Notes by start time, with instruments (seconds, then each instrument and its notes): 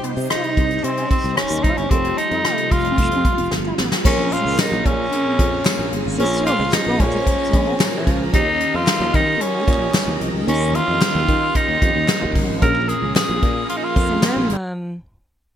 Already playing: fm electric piano C3 C4 D#4 G4 C5, string machine G3 D#4 C5
0.04 closed hi-hat
0.17 fretless electric bass C3, closed hi-hat
0.30 tenor saxophone D#4, cross-stick, closed hi-hat
0.43 closed hi-hat
0.57 fretless electric bass C2, kick, closed hi-hat
0.70 closed hi-hat
0.84 fretless electric bass C3, tenor saxophone C4, closed hi-hat
0.97 closed hi-hat
1.11 tenor saxophone C4, kick, closed hi-hat
1.24 fretless electric bass C2, closed hi-hat
1.37 tenor saxophone C#4, cross-stick, closed hi-hat
1.51 fretless electric bass D#2, closed hi-hat
1.63 fretless electric bass F1, tenor saxophone D#4, kick, closed hi-hat
1.77 fretless electric bass G1, tenor saxophone C#4, closed hi-hat
1.90 fretless electric bass F1, string machine C3 F3 A3 F4, fm electric piano C4 F4 G4 A4, tenor saxophone C4, kick, closed hi-hat
2.04 closed hi-hat
2.18 tenor saxophone D#4, closed hi-hat
2.31 fretless electric bass F2, closed hi-hat
2.44 cross-stick, closed hi-hat
2.57 closed hi-hat
2.71 fretless electric bass F1, tenor saxophone F4, kick, closed hi-hat
2.84 closed hi-hat
2.98 fretless electric bass F1, kick, closed hi-hat
3.11 fretless electric bass F2, closed hi-hat
3.25 kick, closed hi-hat
3.38 fretless electric bass F1, closed hi-hat
3.51 fretless electric bass G1, snare
3.78 fretless electric bass A1, snare
3.92 snare
4.04 fretless electric bass A#1, overdriven electric guitar A#2 F3 A#3, fm electric piano A#2 C4 F4 G#4 A#4, string machine C#4 G#4 F5 A#5, tenor saxophone C#4, kick, crash
4.10 fm electric piano C#4
4.32 tenor saxophone F4, closed hi-hat
4.45 fretless electric bass C#2
4.58 tenor saxophone D#4, snare, clap, closed hi-hat, tambourine
4.72 fretless electric bass A#1
4.85 fretless electric bass A#2, tenor saxophone C#4, kick, closed hi-hat
5.12 overdriven electric guitar A#2 F3 A#3, closed hi-hat
5.39 fretless electric bass F2, kick, closed hi-hat
5.65 overdriven electric guitar A#2 F3 A#3, snare, clap, closed hi-hat, tambourine
5.79 fretless electric bass A#1
5.92 fretless electric bass G1, closed hi-hat
6.06 fretless electric bass G#1
6.18 fretless electric bass A#1, overdriven electric guitar A#2 F3 A#3, fm electric piano A#2 C#4 F4 G#4 C5, tenor saxophone C#4, closed hi-hat
6.46 tenor saxophone F4, closed hi-hat
6.60 fretless electric bass C#2
6.73 tenor saxophone D#4, snare, clap, closed hi-hat, tambourine
6.87 fretless electric bass A#1
6.99 fretless electric bass A#2, overdriven electric guitar F3 A#3, tenor saxophone C#4, kick, closed hi-hat
7.26 overdriven electric guitar A#2 F3 A#3, kick, closed hi-hat
7.53 fretless electric bass A#1, kick, closed hi-hat
7.79 overdriven electric guitar A#2 F3 A#3, snare, clap, closed hi-hat, tambourine
8.07 fretless electric bass C#2, kick, closed hi-hat
8.32 fretless electric bass D#2, overdriven electric guitar D#3 A#3 D#4, fm electric piano D#3 C#4 D#4 G4 A#4, tenor saxophone D#4, string machine G4 D#5, kick, closed hi-hat
8.60 closed hi-hat
8.74 fretless electric bass F2, tenor saxophone F4
8.87 snare, clap, closed hi-hat, tambourine
9.00 fretless electric bass D#2
9.14 fretless electric bass D#3, tenor saxophone D#4, kick, closed hi-hat
9.40 overdriven electric guitar D#3 A#3 D#4, tenor saxophone C#4, closed hi-hat
9.68 fretless electric bass A#2, kick, closed hi-hat
9.94 snare, clap, closed hi-hat, tambourine
10.08 fretless electric bass D#2
10.21 fretless electric bass C2, closed hi-hat
10.35 fretless electric bass C#2
10.47 fretless electric bass D#2, overdriven electric guitar D#3 A#3 D#4, fm electric piano D#3 C#4 D#4 G4 A#4, tenor saxophone C#4, string machine C6, closed hi-hat
10.75 tenor saxophone F4, closed hi-hat
10.88 fretless electric bass F2
11.01 snare, clap, closed hi-hat, tambourine
11.15 fretless electric bass D#2
11.28 fretless electric bass D#3, kick, closed hi-hat
11.55 overdriven electric guitar D#3 A#3 D#4, tenor saxophone D#4, kick, closed hi-hat
11.69 fretless electric bass D#2
11.82 fretless electric bass F2, kick, closed hi-hat
11.96 fretless electric bass D#2
12.08 overdriven electric guitar D#3 A#3 D#4, snare, clap, closed hi-hat, tambourine
12.22 fretless electric bass D#2
12.35 fretless electric bass G1, kick, open hi-hat
12.49 fretless electric bass G#1
12.61 fretless electric bass A#1, overdriven electric guitar A#2 F3 A#3, fm electric piano A#2 C#4 F4 G#4 A#4, string machine G#4 F5 A#5, tenor saxophone A#4, kick, closed hi-hat
12.89 tenor saxophone G#4, closed hi-hat
13.02 fretless electric bass C#2
13.16 tenor saxophone G#4, snare, clap, closed hi-hat, tambourine
13.29 fretless electric bass A#1
13.42 fretless electric bass A#2, overdriven electric guitar F3 A#3, kick, closed hi-hat
13.69 overdriven electric guitar A#2 F3 A#3, tenor saxophone F4, closed hi-hat
13.77 tenor saxophone D#4
13.84 tenor saxophone F4
13.96 fretless electric bass F2, kick, closed hi-hat
14.22 overdriven electric guitar A#2 F3 A#3, snare, clap, closed hi-hat, tambourine
14.36 fretless electric bass A#1
14.49 fretless electric bass G1, closed hi-hat